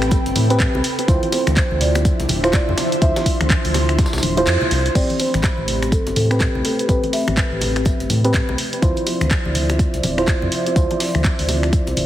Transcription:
Already playing: A1 C4 G4 A4 B4 G5 B5
0.02 finger snap, snare, closed hi-hat
0.11 kick, closed hi-hat, tambourine, high bongo
0.26 G1, closed hi-hat
0.35 A2, open hi-hat, tambourine, high bongo, high conga, low conga
0.50 C4 G4 B4, closed hi-hat
0.60 kick, snare, clap, closed hi-hat, tambourine
0.74 C2, high bongo, low conga
0.84 D4, open hi-hat, tambourine
0.99 closed hi-hat, high bongo
1.07 D2 F3 E4 F4 C5, kick, closed hi-hat, tambourine
1.23 E5, closed hi-hat, high conga
1.32 C5, open hi-hat, tambourine, high bongo
1.47 D2, finger snap, closed hi-hat, high conga
1.57 C5, kick, snare, clap, closed hi-hat, tambourine, high bongo
1.71 D2, high conga
1.81 D5, open hi-hat, tambourine, low conga
1.95 finger snap, closed hi-hat, high bongo
2.05 C6, kick, closed hi-hat, tambourine
2.20 C2, closed hi-hat, high bongo
2.29 D1, open hi-hat, tambourine, high conga, low conga
2.43 E4 F4 C5, finger snap, snare, closed hi-hat
2.53 D5, kick, snare, clap, closed hi-hat, tambourine, high bongo
2.68 F2, low conga
2.78 snare, open hi-hat, tambourine, high bongo
2.92 closed hi-hat
3.01 D2 E4 F4 C5 E5, kick, closed hi-hat, tambourine
3.16 snare, closed hi-hat, tambourine, high bongo, high conga
3.26 kick, open hi-hat, tambourine
3.41 D2, finger snap, closed hi-hat, high bongo, high conga
3.50 kick, clap, closed hi-hat, tambourine
3.65 D2, closed hi-hat, open hi-hat, high conga
3.74 snare, open hi-hat, tambourine, high bongo, low conga
3.89 finger snap, closed hi-hat
3.98 kick, snare, closed hi-hat, tambourine, high bongo
4.06 snare, tambourine
4.13 C2, snare, tambourine
4.18 snare, tambourine
4.23 D1, open hi-hat, tambourine, high conga, low conga
4.37 E4 F4 C5, closed hi-hat, high bongo
4.47 F2, snare, clap, closed hi-hat, tambourine
4.61 high bongo, low conga
4.71 C2, open hi-hat, tambourine
4.86 closed hi-hat
4.95 A1 A3 C4 G4 C5 D5 B5, kick, closed hi-hat, tambourine, crash
5.10 closed hi-hat, high conga
5.19 C5, open hi-hat, tambourine, high bongo
5.34 A1, finger snap, closed hi-hat, high conga
5.43 kick, snare, clap, closed hi-hat, tambourine, high bongo
5.58 A1, high conga
5.68 open hi-hat, tambourine, low conga
5.82 finger snap, closed hi-hat, high bongo
5.92 A4, kick, closed hi-hat, tambourine
6.07 G1, closed hi-hat, high bongo
6.16 A2 A4, open hi-hat, tambourine, high conga, low conga
6.30 C4 G4 B4, finger snap, snare, closed hi-hat
6.40 kick, snare, clap, closed hi-hat, tambourine, high bongo
6.55 C2, low conga
6.65 A4, open hi-hat, tambourine, high bongo
6.79 closed hi-hat
6.88 A1 C4 G4 B4, kick, closed hi-hat, tambourine
7.03 closed hi-hat, high bongo, high conga
7.13 E5, snare, open hi-hat
7.28 A1, finger snap, closed hi-hat, high bongo, high conga
7.37 kick, snare, clap, closed hi-hat, tambourine
7.52 A1, high conga
7.61 snare, open hi-hat, tambourine, high bongo, low conga
7.76 finger snap, snare, closed hi-hat
7.85 kick, closed hi-hat, tambourine, high bongo
8.00 G1, closed hi-hat
8.10 A2, open hi-hat, tambourine, high conga, low conga
8.24 C4 G4 B4, closed hi-hat, high bongo
8.34 kick, snare, clap, closed hi-hat, tambourine
8.49 C2, high bongo, low conga
8.58 F3 D5 E5, open hi-hat, tambourine
8.73 closed hi-hat
8.82 D2 E4 F4 C5, kick, closed hi-hat, tambourine, high bongo
8.97 closed hi-hat, high conga
9.06 open hi-hat, tambourine, high bongo
9.21 D2, finger snap, closed hi-hat, high conga
9.31 kick, snare, clap, closed hi-hat, tambourine
9.45 D2, high bongo, high conga
9.55 open hi-hat, tambourine, low conga
9.69 finger snap, closed hi-hat, high bongo
9.79 kick, closed hi-hat, tambourine
9.94 C2, closed hi-hat
10.03 D1, open hi-hat, tambourine, high bongo, high conga, low conga
10.18 E4 F4 C5, finger snap, snare, closed hi-hat
10.28 kick, snare, clap, closed hi-hat, tambourine, high bongo
10.42 F2, low conga
10.52 open hi-hat, tambourine
10.66 closed hi-hat, high bongo
10.76 D2 E4 F4 C5, kick, closed hi-hat, tambourine
10.91 closed hi-hat, high bongo, high conga
11.00 snare, open hi-hat
11.15 D2, finger snap, closed hi-hat, high conga
11.24 kick, snare, clap, closed hi-hat, tambourine, high bongo
11.39 D2, open hi-hat, high conga
11.48 snare, open hi-hat, tambourine, high bongo, low conga
11.63 finger snap, snare, closed hi-hat
11.73 kick, closed hi-hat, tambourine
11.87 C2, closed hi-hat, high bongo
11.97 D1, open hi-hat, tambourine, high conga, low conga

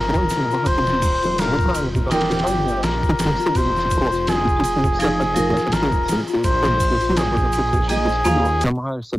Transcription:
Already playing: G#1 G#4 A#4
0.14 D#1, kick, shaker
0.29 G#4, snare, ride, shaker
0.50 F4, shaker
0.66 D#1 C5, kick, ride, shaker
0.87 snare, shaker
1.02 kick, open hi-hat, shaker
1.23 D#1 F4, ride, shaker
1.38 A#4, snare, ride, shaker
1.59 kick, shaker
1.75 ride, shaker
1.95 kick, shaker
2.10 D#4 G4 A#4 G5, snare, ride, shaker
2.21 snare, ride
2.31 C5, snare, ride, shaker
2.39 snare, ride
2.47 G1 F4, ride, shaker
2.68 shaker
2.83 A#1 G4 A#4, snare, ride, shaker
3.03 kick, shaker
3.19 G1 G4, snare, ride, shaker
3.39 F4, shaker
3.55 F1 C5, kick, ride, shaker
3.76 snare, shaker
3.91 kick, ride, shaker
4.12 F1 F4, shaker
4.27 G#4, snare, ride, shaker
4.48 kick, shaker
4.64 ride, shaker
4.84 kick, shaker
4.99 F3 D#4 G#4, ride, shaker
5.20 C5, shaker
5.35 F3 D#4 F4 A#4, ride, shaker
5.57 snare, shaker
5.72 G#1 G#4 A#4, snare, ride, shaker
5.92 D#1, kick, shaker
6.08 G#4, snare, ride, shaker
6.28 F4, shaker
6.44 A#1 C5, kick, ride, shaker
6.64 snare, shaker
6.80 kick, open hi-hat, shaker
7.01 A#1 F4, ride, shaker
7.17 G#4, snare, ride, shaker
7.37 kick, shaker
7.52 ride, shaker
7.73 kick, shaker
7.88 A#3 D#4 G#4 D#5, ride, shaker
8.09 C5, shaker
8.24 D#2 A#3 F4 G#4 F5, ride, shaker
8.45 shaker
8.61 G#4, ride, shaker

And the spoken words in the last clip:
фронті набагато більше. Ви правильно задали питання, що тут не все дається просто, і тут не все так, як на картинці. Коли виходиш в ефір або записуєш якесь відео, намагаєшся